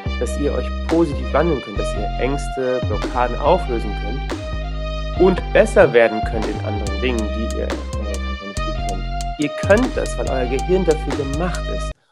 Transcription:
<<
  \new Staff \with { instrumentName = "Violin section" } { \time 4/4 \key c \minor \tempo 4 = 141 <d'' d'''>8 <ees'' ees'''>4. <c'' c'''>8. <ees'' ees'''>16 <d'' d'''>4 | <ees'' ees'''>8 <f'' f'''>4. <ees'' ees'''>8. <d'' d'''>16 <ees'' ees'''>4 | <f'' f'''>8 <g' g''>4. <ees'' ees'''>8. <f'' f'''>16 <ees'' ees'''>4 | <f'' f'''>8 <g' g''>4. <f'' f'''>8. <g' g''>4~ <g' g''>16 |
<d'' d'''>8 <ees'' ees'''>4. <c'' c'''>8. <ees'' ees'''>16 <d'' d'''>4 | <ees'' ees'''>8 <f'' f'''>4. <ees'' ees'''>8. <d'' d'''>16 <ees'' ees'''>4 | <f'' f'''>8 <g' g''>4. <ees'' ees'''>8. <f'' f'''>16 <ees'' ees'''>4 | }
  \new Staff \with { instrumentName = "808-style bass" } { \clef bass \time 4/4 \key c \minor c,2~ c,8 c,4 r8 | f,,8 f,,8. g,,16 f,,16 r8. f,16 f,,8 f,,8 g,,16 | aes,,2 aes,16 aes,,16 aes,,4. | g,,8 g,,4 d16 r8. g,,16 g,,8 g,8 b,,16 |
c,2~ c,8 c,4 r8 | f,,8 f,,8. g,,16 f,,16 r8. f,16 f,,8 f,,8 g,,16 | aes,,2 aes,16 aes,,16 aes,,4. | }
  \new DrumStaff \with { instrumentName = "Drums" } \drummode { \time 4/4 r4 r4 <hc sn>4 r4 | r4 r4 r4 <hc sn>4 | r4 r4 <hc sn>4 r4 | r8 ss8 ss4 r4 <hc sn>4 |
hh8. hh16 r8 hh8 <hc hh sn>8 hh8 hh4 | hh8. hh16 r8 hh8 \tuplet 3/2 { hh16 r16 r16 hh16 hh16 hh16 } <hc hh sn>8 hh8 | hh8. hh16 r8 hh8 <hc hh sn>8 hh8 hh4 | }
>>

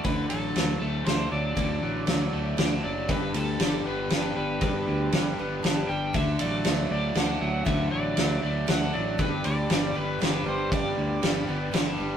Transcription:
<<
  \new Staff \with { instrumentName = "Electric slide guitar" } { \time 3/4 \key d \major \tempo 4 = 118 b'8 a'4 a'8 c''8 d''8~ | d''2~ d''8 d''8 | b'8 a'4 b'8 b'8 b'8~ | b'2~ b'8 g''8 |
e''8 d''4 d''8 fis''8 fis''8 | e''8 d''4 d''8 fis''8 d''8 | b'8 d''4 b'8 b'8 c''8 | d''2 r4 | }
  \new Staff \with { instrumentName = "Harmonium" } { \time 3/4 \key d \major << { r2. | r2. | r2. | r2. |
<e' fis''>2.~ | <e' fis''>2. | <g' b''>2.~ | <g' b''>2. | } \\ { r2. | r2. | r2. | r2. |
d''2.~ | d''2.~ | d''2.~ | d''2. | } >> }
  \new Staff \with { instrumentName = "Steel-string acoustic guitar" } { \time 3/4 \key d \major <d a e' fis' a'>4 <a e' fis' a'>4 <a e' fis' a'>8 <e' fis' a'>8 | <d a e' fis' a'>4 <a e' fis' a'>4 <a e' fis' a'>4 | <g d' g' b'>4 <g d' g' b'>4 <g d' g' b'>4 | <g d' g' b'>4 <g d' g' b'>8 <d' g' b'>8 <g d' g' b'>8 <d' g' b'>8 |
<d a e' fis' a'>4 <a e' fis' a'>4 <a e' fis' a'>4 | <d a e' fis' a'>4 <a e' fis' a'>4 <a e' fis' a'>8 <e' fis' a'>8 | <g d' g' b'>4 <g d' g' b'>8 <d' g' b'>8 <g d' g' b'>8 <d' g' b'>8 | <g d' g' b'>4 <g d' g' b'>8 <d' g' b'>8 <g d' g' b'>8 <d' g' b'>8 | }
  \new Staff \with { instrumentName = "Overdriven electric guitar" } { \clef bass \time 3/4 \key d \major d8 fis8 fis8 a8 d'8 fis8 | d8 fis8 fis8 a8 d'8 fis8 | g,8 d8 g8 b8 d'8 g8 | g,8 d8 g8 b8 d'8 g8 |
d8 fis8 fis8 a8 d'8 fis8 | d8 fis8 fis8 a8 d'8 fis8 | g,8 d8 g8 b8 d'8 g8 | g,8 d8 g8 b8 d'8 g8 | }
  \new Staff \with { instrumentName = "Fingered electric bass" } { \clef bass \time 3/4 \key d \major d,8 a,,8 d,8 d,8 d,8 d,8 | d,8 a,,8 d,8 d,8 d,8 fis,,8 | g,,8 d,8 g,,8 g,,8 g,,8 g,,8 | g,,8 d,8 g,,8 g,,8 g,,8 g,,8 |
d,8 a,,8 d,8 d,8 d,8 d,8 | d,8 a,,8 d,8 d,8 d,8 a,,8 | g,,8 d,8 g,,8 g,,8 g,,8 g,,8 | g,,8 d,8 g,,8 g,,8 g,,8 g,,8 | }
  \new DrumStaff \with { instrumentName = "Drums" } \drummode { \time 3/4 <bd cymr>8 cymr8 <cymr sn>4 <cymr sn>4 | <bd cymr>4 <cymr sn>4 <cymr sn>4 | <bd cymr>8 cymr8 <cymr sn>4 <cymr sn>4 | <bd cymr>4 <cymr sn>4 <cymr sn>4 |
<bd cymr>8 cymr8 <cymr sn>4 <cymr sn>4 | <bd cymr>4 <cymr sn>4 <cymr sn>4 | <bd cymr>8 cymr8 <cymr sn>4 <cymr sn>4 | <bd cymr>4 <cymr sn>4 <cymr sn>4 | }
>>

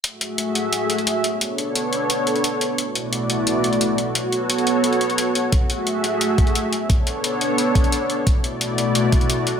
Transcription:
<<
  \new Staff \with { instrumentName = "Analog synth pad" } { \time 4/4 \key fis \minor \tempo 4 = 175 <a fis' gis' e''>2.~ <a fis' gis' e''>8 <b d' a' cis''>8~ | <b d' a' cis''>1 | <b, a e' fis' d''>2.~ <b, a e' fis' d''>8 <b fis' a' cis''>8~ | <b fis' a' cis''>1 |
<a fis' gis' e''>2.~ <a fis' gis' e''>8 <b d' a' cis''>8~ | <b d' a' cis''>1 | <b, a e' fis' d''>2.~ <b, a e' fis' d''>8 <b a' cis''>8 | }
  \new DrumStaff \with { instrumentName = "Drums" } \drummode { \time 4/4 hh8 hh8 hh8 hh8 hh8 hh16 hh16 hh8 hh8 | hh8 hh8 hh8 hh8 hh8 hh16 hh16 hh8 hh8 | hh8 hh8 hh8 hh8 hh8 hh16 hh16 hh8 hh8 | hh8 hh8 hh16 hh16 hh8 hh16 hh16 hh16 hh16 hh8 hh8 |
<hh bd>8 hh8 hh8 hh8 hh8 <hh bd>16 hh16 hh8 hh8 | <hh bd>8 hh8 hh8 hh8 hh8 <hh bd>16 hh16 hh8 hh8 | <hh bd>8 hh8 hh8 hh8 hh8 <hh bd>16 hh16 hh8 hh8 | }
>>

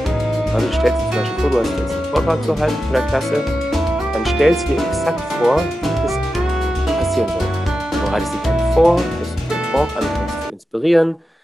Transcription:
<<
  \new Staff \with { instrumentName = "Tenor saxophone" } { \time 4/4 \key a \minor \tempo 4 = 114 ees'4 cis'16 e'8. fis'8 fis'8 cis'8 cis'8~ | cis'4 r8 d'8 cis'4 e'8 g'8 | f'4 e'8. d'16 d'8 f'16. f'32 e'8 g'8 | ges'4 fes'8. fes'16 ges'8 d'8 d'8 d'8 |
e'4 fis'8 r8 a'4 d'8 d'8 | }
  \new Staff \with { instrumentName = "Grand piano" } { \time 4/4 \key a \minor <cis e fis b gis'>8 r8 <cis fis b e' fis'>8 r8 <cis fis b e' gis'>8 r8 <cis fis b e' gis'>8 r8 | <e a b cis' g'>8 r8 <e a b cis' a'>8 r8 <e a b cis' e'>8 r8 <e a b cis' a'>8 r8 | <d g c' f' a'>8 r8 <d f g c' b'>8 r8 <d g c' f' a'>8 r8 <d g c' f' g'>8 r8 | <des ges ces' fes' aes'>8 r8 <des ges ces' fes' aes'>8 r8 <d ges bes des' fes'>8 r8 <d ges bes des' fes'>8 r8 |
<b, e a d' fis'>8 r8 <b, e a d' fis'>8 r8 <b, e a d' fis'>8 r8 <b, e a d' fis'>8 r8 | }
  \new Staff \with { instrumentName = "Upright bass" } { \clef bass \time 4/4 \key a \minor a,,8. a,,16 r16 cis,8 a,8 r16 cis,16 r16 e,16 r16 e,16 r16 | a,,8. a,,16 r16 cis,8 a,8 r16 cis,16 r16 e,16 r16 cis,16 r16 | d,8. d,16 r16 g,8 d8 r16 f,16 r16 a,,16 r16 c,16 r16 | des,8. des,16 r16 ges,8 f,16 ges,8 bes,16 r16 des,16 r16 des,16 r16 |
b,,8. b,,16 r16 e,8 b,8 r16 d,16 r16 fis,16 r16 d,16 r16 | }
  \new DrumStaff \with { instrumentName = "Drums" } \drummode { \time 4/4 <hhp bd cymr>16 cymr16 hhp16 <cymr sn>16 <hhp cymr sn>16 cymr16 hhp16 <cymr sn>16 <hhp cymr>16 cymr16 hhp16 cymr16 <hhp cymr sn>16 <bd cymr>16 <hhp sn>16 cymr16 | <hhp bd cymr>16 cymr16 hhp16 <cymr sn>16 <hhp cymr sn>16 <cymr sn>16 hhp16 <cymr sn>16 <hhp cymr>16 cymr16 <hhp bd>16 cymr16 <hhp cymr sn>16 <bd cymr>16 hhp16 cymr16 | <hhp bd cymr>16 cymr16 hhp16 <cymr sn>16 <hhp cymr sn>16 cymr16 hhp16 cymr16 <hhp cymr>16 cymr16 <hhp sn>16 cymr16 <hhp cymr sn>16 <bd cymr>16 hhp16 <cymr sn>16 | <hhp bd cymr>16 cymr16 hhp16 <cymr sn>16 <hhp cymr sn>16 cymr16 hhp16 cymr16 <hhp cymr>16 cymr16 <hhp bd sn>16 cymr16 <hhp cymr sn>16 <bd cymr>16 <hhp sn>16 <cymr sn>16 |
<hhp bd cymr>16 cymr16 hhp16 cymr16 <hhp cymr sn>16 <cymr sn>16 hhp16 <cymr sn>16 <hhp cymr>16 cymr16 <hhp sn>16 cymr16 <hhp cymr sn>16 <bd cymr>16 <hhp sn>16 <cymr sn>16 | }
>>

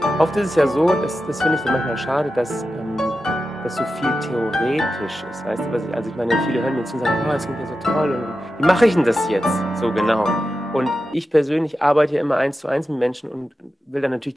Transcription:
<<
  \new Staff \with { instrumentName = "Grand piano" } { \time 6/8 \key d \major \tempo 4. = 76 <d'' a'' d'''>4 <cis'' cis'''>8 <d'' a'' d'''>4 <fis'' fis'''>8 | <g'' e''' g'''>2 r8 <cis'' cis'''>8 | <fis'' d''' fis'''>4 <e'' e'''>8 <fis'' d''' fis'''>4 <g'' g'''>8 | <a'' fis''' a'''>2 r4 |
\key d \minor <bes'' g''' bes'''>4. <a'' e''' a'''>4. | <e'' cis''' e'''>4. <f'' d''' f'''>4 <a' a''>8 | <d'' a'' d'''>4 <c'' c'''>8 <d'' bes'' d'''>4 <bes' bes''>8 | }
  \new Staff \with { instrumentName = "Grand piano" } { \clef bass \time 6/8 \key d \major <d,, d,>4. <fis a a'>4. | <cis,, cis,>4. <e a a'>4. | <d,, d,>4. <d a a'>4. | <fis,, fis,>4. <d d' a'>4. |
\key d \minor <g,, g, e d' e'>4. <a,,, a,, a cis' e'>4. | <g,, g, a cis' e'>4. <f,, f, a d'>4. | <fis,, fis, a c' d'>4. <g,, g, g bes d'>4. | }
>>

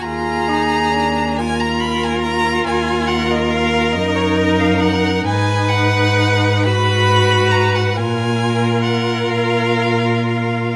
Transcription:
<<
  \new Staff \with { instrumentName = "Violin" } { \time 12/8 \key bes \phrygian \tempo 4. = 46 bes''4. aes''16 bes''16 ces'''16 aes''16 bes''8 aes''8 ges''16 ees''16 f''8 ees''16 des''16 ees''16 f''16 ges''8 | aes''8 ges''4 ces'''4 bes''16 ges''16 aes''4 ges''8 f''4 f''8 | }
  \new Staff \with { instrumentName = "Violin" } { \time 12/8 \key bes \phrygian aes'4. bes'4. bes'2. | ces''4. ces''4. bes'2. | }
  \new Staff \with { instrumentName = "Viola" } { \time 12/8 \key bes \phrygian f'8 ees'8 d'8 f'2. ees'4. | ees'4. ges'4. f'2. | }
  \new Staff \with { instrumentName = "Cello" } { \clef bass \time 12/8 \key bes \phrygian ees,2. ees,4. ges,4. | aes,2. bes,4. bes,4. | }
>>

